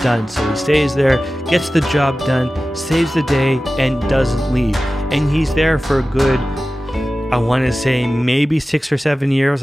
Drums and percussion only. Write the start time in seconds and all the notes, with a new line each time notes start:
0.00 clap, tambourine
0.37 kick, clap
0.74 tambourine
1.10 kick
1.46 tambourine
1.82 kick, clap
2.19 tambourine
2.56 kick
2.92 clap, tambourine
3.28 kick, clap
3.66 tambourine
4.01 kick
4.38 tambourine
4.74 kick, clap
5.11 tambourine
5.48 kick
5.84 clap, tambourine
6.20 kick, clap
6.57 tambourine
6.93 kick
7.66 kick